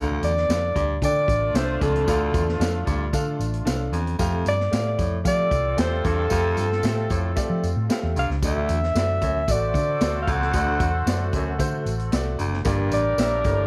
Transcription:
Already playing: D2 D3 D4 A4 F5
0.22 E2 D5, closed hi-hat, tambourine
0.37 snare
0.49 F2 D4 A4 F5, snare, closed hi-hat, tambourine
0.75 D2 G2, kick, closed hi-hat, tambourine
1.02 D3 A3 D4 F4 A4 D5 G5, kick, closed hi-hat, tambourine
1.28 A1, kick, closed hi-hat, tambourine
1.54 C2 D4 A4 C5 E5, snare, closed hi-hat, tambourine
1.81 C#2 F2 A4, kick, closed hi-hat, tambourine
1.95 closed hi-hat
2.07 D2 D3 D4 A4 F5, kick, closed hi-hat, tambourine
2.34 E2, kick, closed hi-hat, tambourine
2.49 snare
2.60 F2 D4 A4 F5, snare, closed hi-hat, tambourine
2.86 D2 G2, kick, closed hi-hat, tambourine
3.13 D3 D4 A4 F5, kick, closed hi-hat, tambourine
3.39 A1, closed hi-hat, tambourine
3.53 closed hi-hat
3.65 C2 D4 A4 F5, snare, closed hi-hat, tambourine
3.92 E2 F2, closed hi-hat, tambourine
4.07 closed hi-hat
4.18 F2 A3 G4 F5, kick, closed hi-hat, tambourine
4.46 G2 D5, closed hi-hat, tambourine
4.60 snare
4.71 A2 A3 G4 F5, snare, closed hi-hat, tambourine
4.98 F2 A2, kick, closed hi-hat, tambourine
5.24 F3 A3 C4 F4 G4 A4 D5 F5, kick, closed hi-hat, tambourine
5.51 C2, kick, closed hi-hat, tambourine
5.77 E2 A3 G4 C5 G5, snare, closed hi-hat, tambourine
6.04 E2 G2 A4, kick, closed hi-hat, tambourine
6.30 F2 A3 G4 F5, kick, closed hi-hat, tambourine
6.57 G2, closed hi-hat, tambourine
6.72 snare
6.83 A2 A3 G4 A4, snare, closed hi-hat, tambourine
7.10 F2 A2, kick, closed hi-hat, tambourine
7.36 A3 G4 D5, kick, closed hi-hat, tambourine
7.50 F3
7.63 F2, closed hi-hat, tambourine
7.76 A2
7.90 A3 G4 F5, snare, closed hi-hat, tambourine
8.03 E2
8.16 C2 G2 F5, closed hi-hat, tambourine
8.30 C#2, snare
8.42 D2 D3 A3 F#4 D5 E5, kick, closed hi-hat, tambourine
8.69 E2, closed hi-hat, tambourine
8.83 snare
8.95 F#2 A3 F#4 D5, snare, closed hi-hat, tambourine
9.22 D2 F#2, kick, closed hi-hat, tambourine
9.48 A1 A3 F#4 A4 C5 D5, kick, closed hi-hat, tambourine
9.74 D3, kick, closed hi-hat, tambourine
10.00 D2 A3 F#4 D5, snare, closed hi-hat, tambourine
10.22 F5
10.27 C#2 F2, kick, closed hi-hat, tambourine
10.32 F#5
10.42 snare
10.53 D2 D3 A3 F#4 D5, kick, closed hi-hat, tambourine
10.80 E2, kick, closed hi-hat, tambourine
11.06 F#2 A3 F#4 D5, snare, closed hi-hat, tambourine
11.33 D2 F#2, kick, closed hi-hat, tambourine
11.58 D3 A3 F#4 C5, kick, closed hi-hat, tambourine
11.86 A1, closed hi-hat, tambourine
11.99 closed hi-hat
12.12 C2 A3 F#4 D5, snare, closed hi-hat, tambourine
12.38 F#1 D2, closed hi-hat, tambourine
12.53 snare
12.65 G1 G2 A#3 D4 G4 A#4 D5, kick, closed hi-hat, tambourine
12.91 A1 D5, closed hi-hat, tambourine
13.18 A#1 A#3 G4 E5, snare, closed hi-hat, tambourine
13.44 G1 A2, kick, closed hi-hat, tambourine

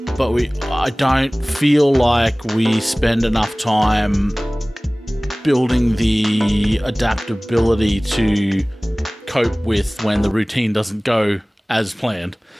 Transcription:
Already playing: B3 D4 F4 A4
0.08 D2 D4 F4 G4 A4 B4, kick, clap, closed hi-hat, cabasa
0.16 A4, closed hi-hat, cabasa
0.39 G1, kick, open hi-hat, cabasa
0.55 A4, cabasa
0.62 D4 F4 G4 A4 B4, clap, closed hi-hat, cabasa
0.78 closed hi-hat
0.86 C4 E4 G4 B4, open hi-hat, cabasa
1.02 finger snap, cabasa
1.09 kick, closed hi-hat, cabasa
1.32 A1 G4, open hi-hat, cabasa
1.48 D2, finger snap, closed hi-hat, cabasa
1.56 clap, closed hi-hat, cabasa
1.72 A4
1.79 open hi-hat, cabasa
1.95 E2 C4 E4 G4 A4 B4, kick, clap, closed hi-hat, cabasa
2.03 closed hi-hat, cabasa
2.26 kick, open hi-hat, cabasa
2.42 cabasa
2.50 clap, closed hi-hat, cabasa
2.65 C4 E4 G4 A4 B4 E5, finger snap, closed hi-hat
2.73 clap, open hi-hat, cabasa
2.89 cabasa
2.96 D1 B3 F4 A4, kick, closed hi-hat, cabasa
3.20 D1 B4, open hi-hat, cabasa
3.35 G1, finger snap, closed hi-hat, cabasa
3.44 A4, clap, closed hi-hat, cabasa
3.67 open hi-hat, cabasa
3.82 A1 D4 E4 F4 A4 B4, kick, clap, closed hi-hat, cabasa
3.90 A4, closed hi-hat, cabasa
4.14 D1, kick, open hi-hat, cabasa
4.29 A4, cabasa
4.37 D4 E4 F4 A4 B4, clap, closed hi-hat, cabasa
4.53 closed hi-hat
4.61 open hi-hat, cabasa
4.76 finger snap, cabasa
4.84 kick, closed hi-hat, cabasa
5.08 D1 G4, open hi-hat, cabasa
5.23 G1, finger snap, closed hi-hat, cabasa
5.31 clap, closed hi-hat, cabasa
5.47 A4
5.55 open hi-hat, cabasa
5.70 A1 D4 E4 F4 A4 B4, kick, clap, closed hi-hat, cabasa
5.78 closed hi-hat, cabasa
6.01 A1, kick, open hi-hat, cabasa
6.17 cabasa
6.25 clap, closed hi-hat, cabasa
6.40 D4 E4 F4 A4 B4, finger snap, closed hi-hat
6.48 G1 D4 A4, open hi-hat, cabasa
6.64 F1, finger snap, cabasa
6.71 G1 B4, kick, closed hi-hat, cabasa
6.95 G1 C5, open hi-hat, cabasa
7.11 B1, finger snap, closed hi-hat, cabasa
7.19 B4, clap, closed hi-hat, cabasa
7.42 open hi-hat, cabasa
7.58 D2 D4 F4 G4 A4 B4, kick, clap, closed hi-hat, cabasa
7.65 B4, closed hi-hat, cabasa
7.89 G1, kick, open hi-hat, cabasa
8.04 B4, cabasa
8.12 D4 F4 G4 A4 B4, clap, closed hi-hat, cabasa
8.28 closed hi-hat
8.36 C4 E4 G4 B4, open hi-hat, cabasa
8.52 finger snap, cabasa
8.59 kick, closed hi-hat, cabasa
8.83 A1 A4, open hi-hat, cabasa
8.98 D2, finger snap, closed hi-hat, cabasa
9.06 clap, closed hi-hat, cabasa
9.22 B4
9.30 open hi-hat, cabasa
9.45 E2 C4 E4 G4 A4 B4, kick, clap, closed hi-hat, cabasa
9.53 closed hi-hat, cabasa
9.76 E1, kick, open hi-hat, cabasa
9.92 cabasa
10.00 clap, closed hi-hat, cabasa
10.15 C2 C4 E4 G4 A4 B4, finger snap, closed hi-hat
10.23 A1, open hi-hat, cabasa

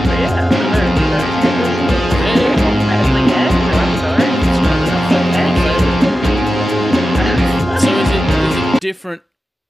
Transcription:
0.05 F2 F4 G#4 C5, kick, open hi-hat, shaker
0.28 F2, shaker
0.40 shaker
0.51 G#2, snare, open hi-hat, shaker
0.74 F2, kick, shaker
0.86 shaker
0.96 D#3, kick, open hi-hat, shaker
1.19 F2, shaker
1.31 shaker
1.41 snare, open hi-hat, shaker
1.64 shaker
1.78 shaker
1.88 F3, kick, open hi-hat, shaker
2.10 F2, kick, shaker
2.35 snare, open hi-hat, shaker
2.57 G#2, kick, shaker
2.80 open hi-hat, shaker
3.03 C3, kick, shaker
3.16 shaker
3.26 B2, snare, open hi-hat, shaker
3.50 F2, kick, shaker
3.63 shaker
3.71 F2 F4 G#4 C5, kick, crash, shaker
3.95 F2, shaker
4.09 shaker
4.18 G#2, snare, open hi-hat, shaker
4.42 F2, kick, shaker
4.54 shaker
4.63 D#3, kick, open hi-hat, shaker
4.86 F2, shaker
4.98 shaker
5.09 snare, open hi-hat, shaker
5.33 shaker
5.45 shaker
5.56 F3, kick, open hi-hat, shaker
5.79 F2, kick, shaker
5.91 shaker
6.01 snare, open hi-hat, shaker
6.23 G#2, kick, shaker
6.37 shaker
6.46 open hi-hat, shaker
6.69 shaker
6.82 shaker
6.92 F2, snare, open hi-hat, shaker
7.15 G#2, kick, shaker
7.26 shaker
7.37 F2 F4 G#4 C5, kick, open hi-hat, shaker
7.59 F2, shaker
7.73 shaker
7.83 G#2, snare, open hi-hat, shaker
8.06 F2, kick, shaker
8.18 shaker
8.28 D#3, kick, open hi-hat, shaker
8.51 F2, shaker
8.63 shaker
8.74 snare, open hi-hat, shaker

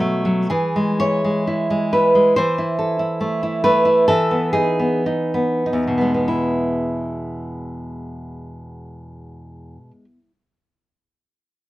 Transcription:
Already playing: B2 F#3 F#4
0.00 A3
0.25 F#3
0.50 E3 G#4
0.76 G#3
1.00 E4 C#5
1.24 G#3
1.47 E4
1.70 G#3
1.93 E4 B4
2.15 G#3
2.36 E3 C5
2.58 E4
2.79 A4
2.99 E4
3.21 A3
3.43 E4
3.64 A3 B4
3.85 E4
4.08 E3 A4
4.31 B3
4.53 D#4 G#4
4.79 B3
5.06 D#4
5.34 B3
5.66 D#4
5.73 E2
5.87 B2
5.98 G#3 B3
6.14 B3
6.28 E4

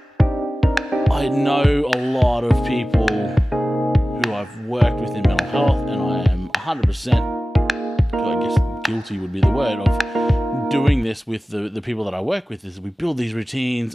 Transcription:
0.20 C4 D4 D#4 G4, kick
0.63 C4 D4 D#4 A#4, kick
0.77 finger snap
0.92 C4 D4 D#4 G4
1.06 kick
1.64 kick
1.93 finger snap
2.22 kick
2.50 C3 A#3 C4 D#4 G#4, kick
2.94 C3 A#3 C4 D#4 F4, kick
3.08 finger snap
3.37 kick
3.51 C3 A#3 C4 D#4 G#4
3.95 kick
4.24 finger snap
4.81 C3 A#3 C4 D#4 G#4, kick
5.24 C3 A#3 C4 D#4 F4, kick
5.39 finger snap
5.53 C3 A#3 C4 D#4 G#4
5.68 kick
6.26 kick
6.55 finger snap
6.83 kick
7.12 A#3 D#4 F4 A#4, kick
7.55 A#3 D#4 F4 G#4, kick
7.70 finger snap
7.99 kick
8.13 A#3 D#4 F4 A#4
8.57 kick
8.85 finger snap
9.43 A#3 D#4 F4 A#4, kick
9.86 A#3 D#4 F4 A#4, kick
10.00 finger snap
10.15 A#3 D#4 F4 A#4
10.29 kick
10.87 kick

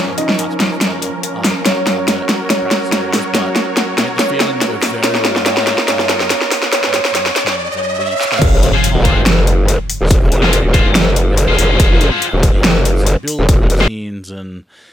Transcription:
Already playing: F3 C#4 A#4
0.18 D#4 D#5, closed hi-hat
0.29 snare
0.39 closed hi-hat
0.60 snare, closed hi-hat
0.81 snare, closed hi-hat
1.02 closed hi-hat
1.23 closed hi-hat
1.44 snare, open hi-hat
1.65 F#3 C#4 F#4 C#5, snare, closed hi-hat, riser
1.87 snare, closed hi-hat
2.08 snare, closed hi-hat
2.29 snare, closed hi-hat
2.50 C#4 C#5, snare, closed hi-hat
2.71 snare, closed hi-hat
2.92 snare, closed hi-hat
3.13 snare, open hi-hat
3.35 C#4 C#5, snare, closed hi-hat
3.56 snare, closed hi-hat
3.77 snare, closed hi-hat
3.98 snare, closed hi-hat
4.19 C#4 C#5, snare, closed hi-hat
4.40 snare, closed hi-hat
4.61 snare, closed hi-hat
4.83 snare, open hi-hat
5.04 C#4 D#4 F4 A#4 C#5, snare, closed hi-hat
5.15 snare
5.25 snare, closed hi-hat
5.36 snare
5.46 C#4 C#5, snare, closed hi-hat
5.57 snare
5.67 snare, closed hi-hat
5.78 snare
5.88 C#4 C#5, snare, closed hi-hat
5.99 snare
6.09 snare, closed hi-hat
6.20 snare
6.30 C#4 C#5, snare, closed hi-hat
6.42 snare
6.51 snare, open hi-hat
6.63 snare
6.73 C#4 C#5, snare, closed hi-hat
6.84 snare
6.94 C#4 C#5, snare, closed hi-hat
7.05 snare
7.15 C#4 C#5, snare, closed hi-hat
7.26 snare
7.36 C#4 C#5, snare, closed hi-hat
7.47 snare
7.57 C#4 C#5
7.78 C#4 C#5
7.99 C#4 C#5
8.21 C#4 C#5, snare
8.32 snare
8.42 F1, kick, closed hi-hat, crash, impact
8.63 closed hi-hat
8.74 F4 G#4 C5
8.84 closed hi-hat
8.95 D#1
9.05 F4 G#4 C5, kick, closed hi-hat
9.16 F#1
9.26 snare, closed hi-hat
9.47 closed hi-hat
9.68 closed hi-hat
9.90 open hi-hat
10.01 D#1
10.11 kick, closed hi-hat
10.32 F1, closed hi-hat
10.43 F4 G#4 C5, snare
10.53 closed hi-hat
10.64 D#1
10.74 F4 G#4 C5, kick, closed hi-hat
10.85 F#1
10.95 snare, closed hi-hat
11.16 closed hi-hat
11.37 closed hi-hat
11.48 F1 F4 G#4 C5
11.59 F1, open hi-hat
11.80 F1, kick, closed hi-hat
12.01 closed hi-hat
12.12 F4 G#4 C5
12.22 closed hi-hat
12.33 D#1
12.43 kick, closed hi-hat
12.54 F#1
12.64 snare, closed hi-hat
12.85 closed hi-hat
13.06 closed hi-hat
13.28 open hi-hat
13.39 D#1
13.49 kick, closed hi-hat
13.70 F1, closed hi-hat
13.81 F4 G#4 C5, snare

